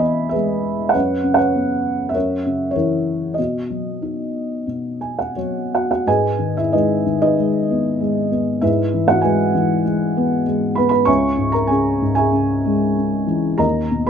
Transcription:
Already playing: E2 B2 E3 B3 B4 E5 G#5 B5
0.00 D#5
0.29 G#4 B4 E5
0.34 G#3
0.89 B4 C#5 F#5
0.94 F#2
1.24 C#3
1.34 C#5 F#5
1.38 B4
1.55 B3
2.09 E5
2.14 F#2 A#4 C#5
2.46 C#3
2.71 C#5
2.76 E3 E4 A#4
3.34 D#5
3.38 B2 F#4
3.70 F#3
4.02 D#4
4.67 B2
5.01 G#5
5.19 F#5
5.36 F#3 C#5
5.75 F#4 F#5
5.91 F#4 F#5
6.06 G#2 G#4 B4 D#5 G#5
6.39 D#3
6.57 E4 E5
6.73 G#3 D#4 B4 D#5
7.06 D#3
7.22 D#4 B4 D#5
7.37 G#3
7.71 B3
8.00 G#3
8.31 B3
8.61 G#2 E4 G#4 B4 E5
8.94 E3
9.08 F#4 F#5
9.21 G#3 G#4 B4 G#5
9.55 E3
9.85 G#3
10.17 B3
10.47 G#3
10.75 B3 B4 B5
10.89 B4 B5
11.05 C#2 C#5 E5 G#5 C#6
11.38 G#2
11.52 A#4 A#5
11.67 C#3 G#4 E5 G#5
12.01 G#2
12.15 G#4 E5 G#5
12.32 C#3
12.65 G#3
12.97 C#3
13.27 E3
13.58 D#2 A#4 D#5 A#5
13.91 B2

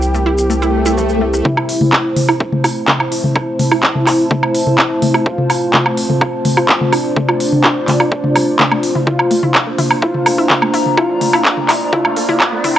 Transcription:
Already playing: C2 G3 C4 E4 G4 A#4 C5 G5
0.02 maracas
0.14 A3, maracas
0.26 E4
0.38 maracas
0.50 A3, swell, maracas
0.62 E4, maracas
0.86 E4, maracas
0.98 E3, maracas
1.09 maracas
1.21 A3
1.33 A3, maracas
1.45 A3 C4 E4 C5, kick, mid tom
1.55 E4 C5, low woodblock
1.69 open hi-hat
1.81 A3, mid tom
1.92 E4 A5, kick, clap, low woodblock
2.16 A3, open hi-hat, mid tom
2.29 E4, low woodblock
2.40 kick
2.52 A3, mid tom
2.64 E4, open hi-hat, low woodblock
2.88 A3, kick, clap, mid tom
3.00 E4, low woodblock
3.12 E4, open hi-hat
3.24 A3, mid tom
3.36 E4, kick, low woodblock
3.59 A3, open hi-hat, mid tom
3.72 E4, low woodblock
3.83 kick, clap
3.95 A3, mid tom
4.07 E4, clap, open hi-hat, low woodblock
4.31 A3, kick, mid tom
4.43 E4, low woodblock
4.55 open hi-hat
4.67 A3, mid tom
4.78 E4, kick, clap, low woodblock
5.02 A3, open hi-hat, mid tom
5.14 E4, low woodblock
5.26 F4, kick
5.38 A3, mid tom
5.50 F4, open hi-hat, low woodblock
5.74 A3, kick, clap, mid tom
5.86 F4, low woodblock
5.97 open hi-hat
6.10 A3, mid tom
6.21 F4, kick, low woodblock
6.45 A3, open hi-hat, mid tom
6.57 F4, low woodblock
6.69 kick, clap
6.81 A3, mid tom
6.93 D4 F4, open hi-hat, low woodblock
7.16 A3 D5, kick, mid tom
7.29 F4, low woodblock
7.40 open hi-hat
7.52 A3, mid tom
7.64 F4, kick, clap, low woodblock
7.88 A3, clap, open hi-hat, mid tom
8.00 F4, low woodblock
8.12 kick
8.24 A3, mid tom
8.36 G3, open hi-hat, low woodblock
8.59 A3, kick, clap, mid tom
8.72 A3, low woodblock
8.83 open hi-hat
8.95 E4, mid tom
9.07 A#3 D4 E4 F4 C5, kick, mid tom, riser
9.19 low woodblock
9.31 A3, open hi-hat
9.43 E4, mid tom
9.55 kick, clap, low woodblock
9.67 A3
9.78 E4, open hi-hat, mid tom
9.91 A#5, low woodblock
10.02 E4 F4, kick
10.14 mid tom
10.26 A3, open hi-hat, low woodblock
10.38 E4
10.50 kick, clap, mid tom
10.62 A3, low woodblock
10.74 E4, open hi-hat
10.86 mid tom
10.97 E4 F4 D5, kick, low woodblock
11.21 A3, open hi-hat, mid tom
11.33 E4, low woodblock
11.45 kick, clap
11.57 A3, mid tom
11.69 E4, clap, open hi-hat, low woodblock
11.93 E4 F4, kick, mid tom
12.05 low woodblock
12.16 A3, open hi-hat
12.29 E4, mid tom
12.40 kick, clap, low woodblock
12.53 A3
12.64 E4, open hi-hat, mid tom

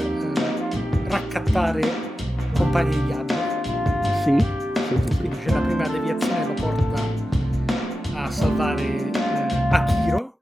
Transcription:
Already playing: D#2 F3 A#3 C4 D#4 G4
0.00 G4, shaker
0.20 shaker
0.35 D#4, snare, closed hi-hat, shaker
0.57 F4, shaker
0.71 A#1 G4, closed hi-hat, shaker
0.93 kick, shaker
1.10 snare, closed hi-hat, shaker
1.30 shaker
1.46 D2, kick, closed hi-hat, shaker
1.66 shaker
1.82 snare, closed hi-hat, shaker
2.03 shaker
2.18 B1, closed hi-hat, shaker
2.40 shaker
2.52 C2 D#3 A#3, kick, shaker
2.57 C4 D4 G4, closed hi-hat
2.62 G4
2.77 shaker
2.92 closed hi-hat, shaker
3.13 shaker
3.29 F4, snare, closed hi-hat, shaker
3.50 shaker
3.64 A#1, closed hi-hat, shaker
3.68 F4
3.86 kick, shaker
4.02 G1, snare, closed hi-hat, shaker
4.23 shaker
4.39 G4, kick, closed hi-hat, shaker
4.60 shaker
4.75 snare, closed hi-hat, shaker
4.96 kick, shaker
5.11 kick, closed hi-hat, shaker
5.34 shaker
5.45 D2 F3 A3, kick, closed hi-hat, shaker
5.50 C4 D4 C5
5.55 F4
5.70 shaker
5.85 A4, closed hi-hat, shaker
6.07 shaker
6.21 F4, snare, closed hi-hat, shaker
6.43 G4, shaker
6.57 A1 A4, closed hi-hat, shaker
6.79 kick, shaker
6.96 snare, closed hi-hat, shaker
7.17 shaker
7.32 C2, kick, closed hi-hat, shaker
7.53 shaker
7.69 snare, closed hi-hat, shaker
7.91 shaker
8.04 C#2, closed hi-hat, shaker
8.26 shaker
8.37 G3 A3, shaker
8.41 D2 C4 D4 G4, kick, closed hi-hat
8.47 F4
8.62 shaker
8.78 closed hi-hat, shaker
8.99 shaker
9.14 F4, snare, closed hi-hat, shaker
9.36 shaker
9.50 C2 F4, closed hi-hat, shaker
9.71 kick, shaker
9.89 D2, kick, snare, closed hi-hat, shaker
10.09 shaker

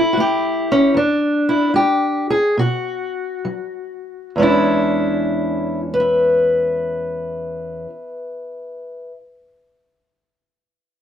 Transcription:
Already playing: E2 E4
0.13 F#4
0.17 A3 G4
0.72 C#4
0.94 E2 D4
1.49 E4
1.74 G#3 G4
2.30 G#4
2.57 B2 F#4
3.45 F#3
4.36 E2 G#3 C#4
4.42 D4 E4
5.94 B4
6.00 E5

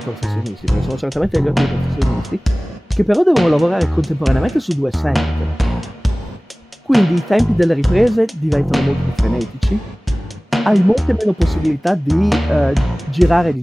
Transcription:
0.01 closed hi-hat
0.23 G#2, closed hi-hat
0.46 closed hi-hat
0.68 F1, kick, closed hi-hat
0.91 closed hi-hat
1.12 closed hi-hat
1.35 F1, closed hi-hat
1.57 snare, closed hi-hat
2.02 A#1, kick, closed hi-hat
2.25 closed hi-hat
2.46 kick, closed hi-hat
2.90 kick, closed hi-hat
3.14 closed hi-hat
3.36 snare, closed hi-hat
3.59 closed hi-hat
3.81 D#2, closed hi-hat
4.04 closed hi-hat
4.26 D#2, kick, closed hi-hat
4.49 closed hi-hat
4.71 closed hi-hat
4.94 D#2, closed hi-hat
5.16 snare, closed hi-hat
5.60 A#1, kick, snare, closed hi-hat
5.83 closed hi-hat
6.05 kick, closed hi-hat
6.50 closed hi-hat
6.73 closed hi-hat
6.95 snare, closed hi-hat
7.17 closed hi-hat
7.39 G#1, closed hi-hat
7.62 closed hi-hat
7.84 F1, kick, closed hi-hat
8.07 closed hi-hat
8.29 closed hi-hat
8.52 F1, closed hi-hat
8.74 snare, closed hi-hat
9.19 A#1, kick, closed hi-hat
9.41 closed hi-hat
9.63 kick, closed hi-hat
10.07 kick, closed hi-hat
10.31 closed hi-hat
10.53 snare, closed hi-hat
10.76 closed hi-hat
10.98 D#2, closed hi-hat
11.21 closed hi-hat
11.42 D#2, kick, closed hi-hat
11.65 closed hi-hat
11.87 closed hi-hat
12.10 D#2, closed hi-hat
12.32 snare, closed hi-hat
12.77 A#1, kick, snare, closed hi-hat
12.99 closed hi-hat
13.21 kick, closed hi-hat

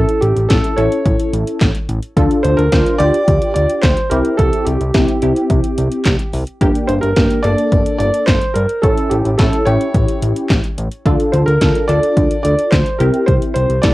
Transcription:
Already playing: C#4 E4 A4
0.09 closed hi-hat
0.21 A1 G4, closed hi-hat
0.36 A1, closed hi-hat
0.49 A1 C#4 E4 A4, kick, snare, closed hi-hat
0.64 closed hi-hat
0.77 A1 C#4 E4 A4 C#5, closed hi-hat
0.92 closed hi-hat
1.06 A1, kick, closed hi-hat
1.20 closed hi-hat
1.33 A1, closed hi-hat
1.47 closed hi-hat
1.61 A1, kick, snare, clap, closed hi-hat
1.75 closed hi-hat
1.89 A1, closed hi-hat
2.03 closed hi-hat
2.17 D2 D4 F4 A4, kick, closed hi-hat
2.31 closed hi-hat
2.43 D2 C5, closed hi-hat
2.57 D2 A#4, closed hi-hat
2.72 D2 D4 F4 C5, kick, snare, closed hi-hat
2.86 closed hi-hat
2.98 D2 D4 F4 G4 D5, closed hi-hat
3.14 closed hi-hat
3.28 D2, kick, closed hi-hat
3.42 closed hi-hat
3.54 D2 D5, closed hi-hat
3.70 closed hi-hat
3.82 D2 C5, kick, snare, clap, closed hi-hat
3.97 closed hi-hat
4.10 C2 C4 E4 G4 A#4, closed hi-hat
4.25 closed hi-hat
4.37 C2 A4, kick, closed hi-hat
4.53 closed hi-hat
4.65 C2 G4, closed hi-hat
4.81 C2, closed hi-hat
4.94 C2 C4 E4 G4, kick, snare, closed hi-hat
5.08 closed hi-hat
5.22 C2 C4 E4 G4, closed hi-hat
5.36 closed hi-hat
5.50 C2, kick, closed hi-hat
5.64 closed hi-hat
5.78 C2, closed hi-hat
5.92 closed hi-hat
6.06 C2, kick, snare, clap, closed hi-hat
6.19 closed hi-hat
6.33 C2, open hi-hat
6.47 closed hi-hat
6.61 G1 A#3 D4 G4, kick, closed hi-hat
6.75 closed hi-hat
6.88 G1 C5, closed hi-hat
7.01 G1 A#4, closed hi-hat
7.16 G1 A#3 D4 G4, kick, snare, closed hi-hat
7.31 closed hi-hat
7.43 G1 A#3 D4 A4 D5, closed hi-hat
7.58 closed hi-hat
7.72 G1, kick, closed hi-hat
7.86 closed hi-hat
7.99 G1 D5, closed hi-hat
8.14 closed hi-hat
8.26 G1 C5, kick, snare, clap, closed hi-hat
8.41 closed hi-hat
8.54 G2 A#4, closed hi-hat
8.69 closed hi-hat
8.82 A1 C#4 E4 A4, kick, closed hi-hat
8.98 closed hi-hat
9.10 A1 G4, closed hi-hat
9.25 A1, closed hi-hat
9.38 A1 C#4 E4 A4, kick, snare, closed hi-hat
9.53 closed hi-hat
9.65 A1 C#4 E4 G4 C#5, closed hi-hat
9.81 closed hi-hat
9.94 A1, kick, closed hi-hat
10.08 closed hi-hat
10.22 A1, closed hi-hat
10.36 closed hi-hat
10.50 A1, kick, snare, clap, closed hi-hat
10.64 closed hi-hat
10.78 A1, closed hi-hat
10.92 closed hi-hat
11.06 D2 D4 F4 A4, kick, closed hi-hat
11.20 closed hi-hat
11.32 D2 C5, closed hi-hat
11.46 D2 A#4, closed hi-hat
11.61 D2 D4 F4 A4, kick, snare, closed hi-hat
11.75 closed hi-hat
11.88 D2 D4 F4 A4 D5, closed hi-hat
12.03 closed hi-hat
12.17 D2, kick, closed hi-hat
12.31 closed hi-hat
12.43 D2 D5, closed hi-hat
12.59 closed hi-hat
12.71 D2 C5, kick, snare, clap, closed hi-hat
12.86 closed hi-hat
12.99 C2 C4 E4 G4 A#4, closed hi-hat
13.14 closed hi-hat
13.26 C2 C5, kick, closed hi-hat
13.42 closed hi-hat
13.54 C2 C5, closed hi-hat
13.69 C2, closed hi-hat
13.82 C2 C4 E4 A4 D5, kick, snare, closed hi-hat

